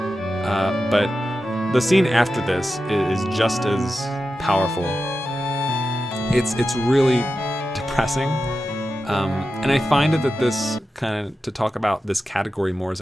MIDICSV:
0, 0, Header, 1, 5, 480
1, 0, Start_track
1, 0, Tempo, 841515
1, 824, Time_signature, 6, 3, 24, 8
1, 2269, Tempo, 852273
1, 6104, End_track
2, 0, Start_track
2, 0, Title_t, "Violin"
2, 0, Program_c, 0, 40
2, 2507, Note_on_c, 0, 81, 84
2, 2731, Note_off_c, 0, 81, 0
2, 2747, Note_on_c, 0, 80, 82
2, 2986, Note_on_c, 0, 81, 89
2, 2995, Note_off_c, 0, 80, 0
2, 3469, Note_on_c, 0, 76, 82
2, 3477, Note_off_c, 0, 81, 0
2, 3703, Note_off_c, 0, 76, 0
2, 3706, Note_on_c, 0, 80, 76
2, 3941, Note_off_c, 0, 80, 0
2, 3947, Note_on_c, 0, 78, 80
2, 4183, Note_off_c, 0, 78, 0
2, 4186, Note_on_c, 0, 76, 77
2, 4310, Note_on_c, 0, 74, 74
2, 4318, Note_off_c, 0, 76, 0
2, 4425, Note_off_c, 0, 74, 0
2, 4428, Note_on_c, 0, 73, 87
2, 5140, Note_off_c, 0, 73, 0
2, 5157, Note_on_c, 0, 76, 60
2, 6104, Note_off_c, 0, 76, 0
2, 6104, End_track
3, 0, Start_track
3, 0, Title_t, "Violin"
3, 0, Program_c, 1, 40
3, 0, Note_on_c, 1, 73, 82
3, 100, Note_off_c, 1, 73, 0
3, 103, Note_on_c, 1, 74, 90
3, 581, Note_on_c, 1, 69, 78
3, 590, Note_off_c, 1, 74, 0
3, 814, Note_off_c, 1, 69, 0
3, 818, Note_on_c, 1, 73, 84
3, 1055, Note_off_c, 1, 73, 0
3, 1058, Note_on_c, 1, 71, 88
3, 1295, Note_off_c, 1, 71, 0
3, 1299, Note_on_c, 1, 69, 85
3, 1418, Note_on_c, 1, 67, 78
3, 1426, Note_off_c, 1, 69, 0
3, 1540, Note_on_c, 1, 66, 90
3, 1548, Note_off_c, 1, 67, 0
3, 2265, Note_off_c, 1, 66, 0
3, 2268, Note_on_c, 1, 68, 68
3, 2629, Note_on_c, 1, 69, 60
3, 2638, Note_off_c, 1, 68, 0
3, 2745, Note_off_c, 1, 69, 0
3, 2748, Note_on_c, 1, 71, 70
3, 2863, Note_off_c, 1, 71, 0
3, 2866, Note_on_c, 1, 73, 64
3, 2988, Note_on_c, 1, 69, 69
3, 2996, Note_off_c, 1, 73, 0
3, 3229, Note_on_c, 1, 64, 64
3, 3238, Note_off_c, 1, 69, 0
3, 3468, Note_on_c, 1, 66, 64
3, 3477, Note_off_c, 1, 64, 0
3, 3704, Note_off_c, 1, 66, 0
3, 3707, Note_on_c, 1, 68, 74
3, 4429, Note_on_c, 1, 69, 68
3, 4438, Note_off_c, 1, 68, 0
3, 4789, Note_off_c, 1, 69, 0
3, 4793, Note_on_c, 1, 66, 59
3, 4917, Note_on_c, 1, 64, 58
3, 4925, Note_off_c, 1, 66, 0
3, 5036, Note_off_c, 1, 64, 0
3, 5039, Note_on_c, 1, 62, 58
3, 5085, Note_off_c, 1, 62, 0
3, 5156, Note_on_c, 1, 68, 63
3, 5850, Note_off_c, 1, 68, 0
3, 5877, Note_on_c, 1, 69, 59
3, 6104, Note_off_c, 1, 69, 0
3, 6104, End_track
4, 0, Start_track
4, 0, Title_t, "Viola"
4, 0, Program_c, 2, 41
4, 0, Note_on_c, 2, 67, 59
4, 101, Note_off_c, 2, 67, 0
4, 105, Note_on_c, 2, 66, 67
4, 339, Note_off_c, 2, 66, 0
4, 343, Note_on_c, 2, 61, 67
4, 579, Note_on_c, 2, 62, 67
4, 587, Note_off_c, 2, 61, 0
4, 820, Note_on_c, 2, 64, 69
4, 829, Note_off_c, 2, 62, 0
4, 1540, Note_off_c, 2, 64, 0
4, 1544, Note_on_c, 2, 66, 68
4, 1899, Note_off_c, 2, 66, 0
4, 1906, Note_on_c, 2, 62, 64
4, 2025, Note_off_c, 2, 62, 0
4, 2028, Note_on_c, 2, 61, 70
4, 2144, Note_off_c, 2, 61, 0
4, 2147, Note_on_c, 2, 59, 64
4, 2193, Note_off_c, 2, 59, 0
4, 5153, Note_on_c, 2, 68, 55
4, 5198, Note_off_c, 2, 68, 0
4, 5272, Note_on_c, 2, 66, 54
4, 5389, Note_off_c, 2, 66, 0
4, 5392, Note_on_c, 2, 64, 52
4, 5512, Note_on_c, 2, 62, 50
4, 5520, Note_off_c, 2, 64, 0
4, 5628, Note_off_c, 2, 62, 0
4, 5631, Note_on_c, 2, 61, 56
4, 5749, Note_off_c, 2, 61, 0
4, 5753, Note_on_c, 2, 59, 48
4, 5798, Note_off_c, 2, 59, 0
4, 5872, Note_on_c, 2, 61, 54
4, 5917, Note_off_c, 2, 61, 0
4, 5992, Note_on_c, 2, 62, 52
4, 6104, Note_off_c, 2, 62, 0
4, 6104, End_track
5, 0, Start_track
5, 0, Title_t, "Cello"
5, 0, Program_c, 3, 42
5, 0, Note_on_c, 3, 45, 60
5, 104, Note_off_c, 3, 45, 0
5, 107, Note_on_c, 3, 42, 67
5, 341, Note_off_c, 3, 42, 0
5, 345, Note_on_c, 3, 45, 63
5, 584, Note_on_c, 3, 47, 65
5, 592, Note_off_c, 3, 45, 0
5, 818, Note_off_c, 3, 47, 0
5, 822, Note_on_c, 3, 45, 72
5, 1059, Note_off_c, 3, 45, 0
5, 1062, Note_on_c, 3, 47, 64
5, 1299, Note_off_c, 3, 47, 0
5, 1303, Note_on_c, 3, 49, 60
5, 1540, Note_off_c, 3, 49, 0
5, 1544, Note_on_c, 3, 50, 66
5, 1784, Note_on_c, 3, 45, 60
5, 1792, Note_off_c, 3, 50, 0
5, 2025, Note_on_c, 3, 47, 65
5, 2033, Note_off_c, 3, 45, 0
5, 2264, Note_off_c, 3, 47, 0
5, 2268, Note_on_c, 3, 49, 67
5, 2504, Note_off_c, 3, 49, 0
5, 2507, Note_on_c, 3, 52, 72
5, 2743, Note_off_c, 3, 52, 0
5, 2748, Note_on_c, 3, 50, 66
5, 2984, Note_off_c, 3, 50, 0
5, 2989, Note_on_c, 3, 49, 71
5, 3229, Note_on_c, 3, 47, 67
5, 3237, Note_off_c, 3, 49, 0
5, 3465, Note_off_c, 3, 47, 0
5, 3468, Note_on_c, 3, 45, 62
5, 3705, Note_on_c, 3, 47, 70
5, 3714, Note_off_c, 3, 45, 0
5, 3941, Note_off_c, 3, 47, 0
5, 3944, Note_on_c, 3, 49, 66
5, 4181, Note_off_c, 3, 49, 0
5, 4185, Note_on_c, 3, 50, 58
5, 4425, Note_on_c, 3, 49, 63
5, 4434, Note_off_c, 3, 50, 0
5, 4669, Note_on_c, 3, 47, 60
5, 4678, Note_off_c, 3, 49, 0
5, 4909, Note_off_c, 3, 47, 0
5, 4912, Note_on_c, 3, 45, 60
5, 5150, Note_off_c, 3, 45, 0
5, 5153, Note_on_c, 3, 49, 65
5, 5377, Note_off_c, 3, 49, 0
5, 5392, Note_on_c, 3, 45, 63
5, 5631, Note_on_c, 3, 44, 59
5, 5640, Note_off_c, 3, 45, 0
5, 5872, Note_on_c, 3, 45, 68
5, 5880, Note_off_c, 3, 44, 0
5, 6104, Note_off_c, 3, 45, 0
5, 6104, End_track
0, 0, End_of_file